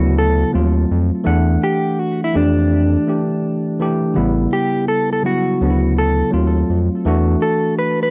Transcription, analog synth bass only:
Already playing: D2
0.55 D#2
0.91 F2
1.27 E2
2.35 F2
4.16 A1
5.61 D2
6.33 D#2
6.70 F2
7.06 E2

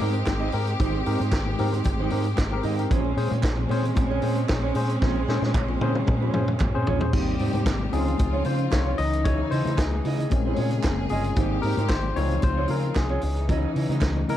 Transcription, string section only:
Already playing: G#3 C4 G4
2.92 G#3 C4 C#4
7.14 C3 G3 G4
7.92 C#3 C4 F4
8.99 E3 D#4
10.31 C#3 A#3 G#4
11.38 C3 G3 G4
12.16 C#3 C4 F4
13.22 E3 D#4

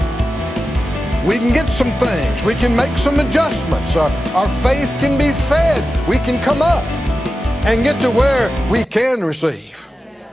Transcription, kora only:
Already playing: A3 B3 D4 E4
0.00 F#4
0.19 E4
0.38 E4
0.56 C4
0.76 B3
0.95 D4
1.12 E4
1.32 B3
1.50 D4
1.69 A3
1.86 B3
2.05 E4
2.24 D4
2.43 C4
2.61 B3
2.80 A3
2.99 F#4
3.18 E4
3.35 E4
3.54 C4
3.73 B3
3.91 D4
4.09 E4
4.29 B3
4.48 D4
4.66 A3
4.84 B3
5.03 E4
5.22 D4
5.40 C4
5.60 B3
5.78 A3
5.97 F#4
6.15 E4
6.33 E4
6.51 C4
6.70 B3
6.89 D4
7.09 E4
7.26 B3
7.45 D4
7.64 A3
7.82 B3
8.01 E4
8.20 D4
8.37 C4
8.56 B3
8.75 A3

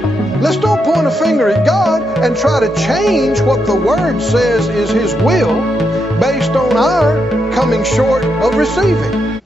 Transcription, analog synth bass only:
0.04 G#2
0.34 C#3
0.65 A2
0.95 E3
1.25 A3
1.55 A2
1.86 A3
2.16 E3
2.46 A2
2.76 E3
3.07 A3
3.37 A2
3.67 A3
3.98 E3
4.28 A2
4.59 E3
4.89 A3
5.19 A2
5.49 A3
5.80 E3
6.10 A2
6.40 E3
6.71 A3
7.01 A2
7.31 A3
7.61 E3
7.92 A2
8.22 E3
8.52 A3
8.83 A2
9.13 A3

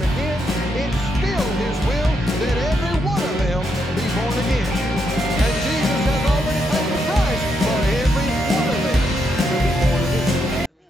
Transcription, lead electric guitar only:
4.72 G5
5.15 F5
5.36 D#5
5.81 G5
6.24 D#5
6.69 D5
6.92 D#5
8.29 F5
8.73 D#5
8.95 C5
9.39 F5
9.86 D5
10.30 C5
10.52 F5

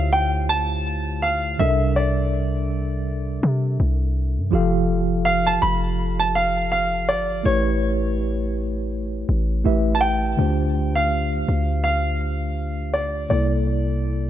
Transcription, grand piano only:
Already playing: F5
0.13 G5
0.49 A5
1.22 F5
1.59 E5
1.96 D5
5.25 F5
5.47 A5
5.62 B5
6.20 A5
6.35 F5
6.72 F5
7.09 D5
7.45 C#5
9.95 A5
10.01 G5
10.95 F5
11.84 F5
12.94 D5
13.30 D5

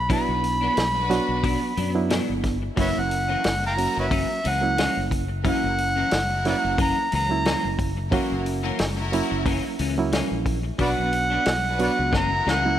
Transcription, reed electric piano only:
0.09 F#3 B3 D4 E4
1.10 F#3 B3 D4 F#4
1.94 F#3 B3 D4 E4
2.77 F#3 A#3 C#4 E4
3.77 F#3 A#3 C#4 F#4
4.61 F#3 A#3 C#4 E4
5.44 F#3 A#3 C#4 E4
6.45 F#3 A#3 C#4 E4
7.29 F#3 A#3 C#4 E4
8.12 F#3 A#3 C#4 F#4
9.12 F#3 A#3 C#4 E4
9.97 F#3 A#3 C#4 E4
10.79 F#3 B3 D4 F#4
11.79 F#3 B3 D4 F#4
12.64 F#3 A#3 C#4 E4

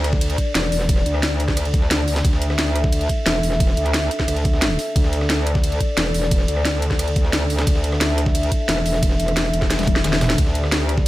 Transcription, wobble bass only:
Already playing: D2
0.55 E1
0.72 E1
1.06 D2
1.91 D2
2.25 D2
3.26 E1
3.43 E1
3.77 D2
4.28 D2
4.96 D2
5.97 E1
6.14 E1
6.48 D2
7.33 D2
7.67 D2
8.69 E1
8.86 E1
9.20 E1
9.53 E1
10.38 D2

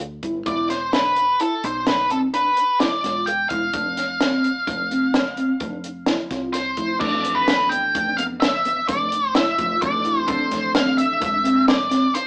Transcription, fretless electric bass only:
Already playing: D2
0.23 G1
0.46 E1
1.64 B1
3.04 E1
3.50 E1
3.74 F1
4.67 F1
5.61 F1
6.31 C2
6.77 F1
7.01 F1
7.95 F1
8.89 F1
9.59 F1
9.82 F1
10.29 F1
10.52 F1
11.22 E1

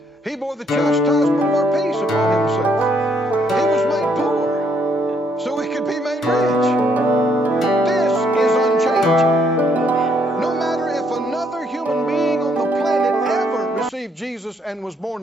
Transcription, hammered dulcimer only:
Already playing: D4
0.72 D4
0.86 D4
1.23 E4
1.41 G4
2.12 A4
2.65 G4
2.81 B4
3.33 A4
3.52 G4
4.03 E4
4.19 D4
5.57 D4
6.26 B3
6.33 B3
6.40 B3
6.49 B3
6.55 B3
6.63 B3
6.79 A3
6.96 D4
7.45 E4
7.64 G4
8.15 A4
8.33 A4
8.41 A4
8.48 A4
8.55 A4
8.64 A4
8.71 A4
8.86 G4
8.96 G4
9.05 E4
9.59 D4
9.76 B3
9.88 B3
11.15 B3
11.86 D4
12.56 G4
12.65 G4
12.72 G4
12.80 G4
12.87 G4
12.93 G4
13.00 G4
13.08 G4
13.26 A4
13.78 B4

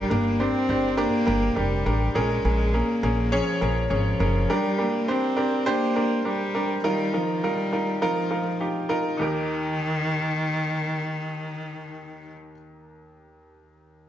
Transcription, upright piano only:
Already playing: G2 D4 A#4
0.10 D4 G4 A#4
0.40 D4 G4 C5
0.69 D4 G4 C5
0.97 D4 G4 A#4
1.26 D4 G4 A#4
1.56 D4 G4 A#4
1.86 D4 G4 A#4
2.15 A#2 C#4 G#4 A#4
2.45 C#4 G#4 A#4
2.74 C#4 G#4 A#4
3.03 C#4 G#4 A#4
3.32 C#4 G#4 C#5
3.61 C#4 G#4 A#4
3.90 C#4 G#4 C#5
4.19 C#4 G#4 A#4
4.50 G2 D4 G4 A#4
4.78 D4 G4 A#4
5.08 D4 G4 C5
5.37 D4 G4 A#4
5.66 D4 G4 C5
5.96 D4 G4 A#4
6.25 D4 G4 A#4
6.55 D4 G4 A#4
6.84 D#3 D#4 F4 A#4
7.13 D#4 F4 A#4
7.44 D#4 F4 A#4
7.73 D#4 F4 A#4
8.02 D#4 F4 A#4
8.31 D#4 F4 A#4
8.60 D#4 F4 G4
8.89 D#4 F4 A#4
9.17 D#2 D#4 G4
9.22 A#4

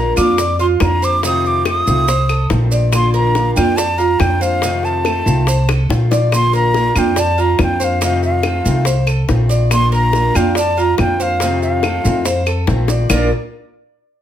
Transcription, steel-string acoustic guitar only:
Already playing: D3 A#3 D4 F4
0.16 A#3 D4 F4
0.38 muted steel-string acoustic guitar stroke
0.80 D3 A#3 D4 F4
1.22 C3 D#3 A3 C4 F4
1.65 D#3 A3 C4 F4
1.86 D#3 A3 C4 F4
2.08 muted steel-string acoustic guitar stroke
2.50 D#3 A3 C4 F4
2.92 D3 A#3 D4 F4
3.34 D3 A#3 D4 F4
3.56 A#3 D4 F4
3.77 muted steel-string acoustic guitar stroke
4.20 D3 A#3 D4 F4
4.63 C3 D#3 A3 C4 F4
5.04 D#3 A3 C4 F4
5.26 D#3 A3 C4 F4
5.47 muted steel-string acoustic guitar stroke
5.90 D#3 A3 C4 F4
6.32 D3 A#3 D4 F4
6.74 D3 A#3 D4 F4
6.95 A#3 D4 F4
7.16 muted steel-string acoustic guitar stroke
7.58 D3 A#3 D4 F4
8.01 C3 D#3 A3 C4 F4
8.44 D#3 A3 C4 F4
8.64 D#3 A3 C4 F4
8.85 muted steel-string acoustic guitar stroke
9.28 D#3 A3 C4 F4
9.70 D3 A#3 D4 F4
10.13 D3 A#3 D4 F4
10.34 A#3 D4 F4
10.56 muted steel-string acoustic guitar stroke
10.98 D3 A#3 D4 F4
11.40 C3 D#3 A3 C4 F4
11.83 D#3 A3 C4 F4
12.04 D#3 A3 C4 F4
12.25 muted steel-string acoustic guitar stroke
12.67 D#3 A3 C4 F4
13.09 A#2 D3 A#3 D4 F4

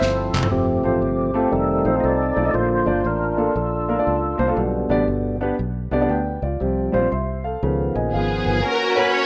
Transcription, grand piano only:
0.00 C5
0.84 A3 C4 F4 C5
1.34 A3 C4 F4 A4
1.85 A3 D#4 F4 C5
1.94 A3 D#4 F4 C5
2.36 A3 D#4 F4 D5
2.44 A3 D#4 F4 D#5
2.54 A#2
2.86 A#3 D4 F4 D5
3.37 A#3 D4 F4 A4
3.88 A#3 D4 F4 A#4
3.98 A#3 D4 F4 D5
4.38 A#3 D4 F4 C5
4.48 A#3 D4 F4 A4
4.58 B2
4.90 B3 D4 G4 D5
5.41 B3 D4 G4 B4
5.91 B3 D4 G4 D5
6.01 B3 D4 G4 D5
6.10 B4 G5
6.43 F4 D5
6.60 C3
6.92 G3 C4 F4 C5
7.12 E5 C6
7.44 A4 F5
7.63 C#3
7.95 D#5 G#5
8.14 G#4 F5
8.46 B4 G#5
8.96 C#4 F#4 A#4

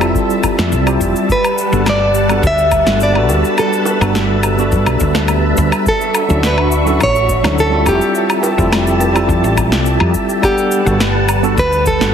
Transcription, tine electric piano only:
0.00 G3 C4 E4 F4 A4
0.86 G3 C4 E4 F4 G4
1.72 G3 B3 D4 F#4 A4
2.29 G3 B3 D4 F#4 A4
2.86 G3 B3 D4 F#4 A4
3.14 G3 B3 D4 F#4 A4
4.01 G3 B3 D4 F#4 A4
4.57 G3 B3 D4 F#4 A4
6.28 F#3 C#4 D4 E4 A4
6.86 F#3 C#4 D4 E4 A4
7.43 F#3 C#4 D4 E4 A4
7.70 G3 C4 E4 F4 A4
8.57 G3 C4 E4 F4 A4
9.13 G3 C4 E4 F4 A4
10.42 G3 B3 D4 A4 F#5
10.85 G3 B3 D4 F#4 A4
11.43 G3 B3 D4 F#4 A4
11.99 G3 B3 D4 F#4 A4

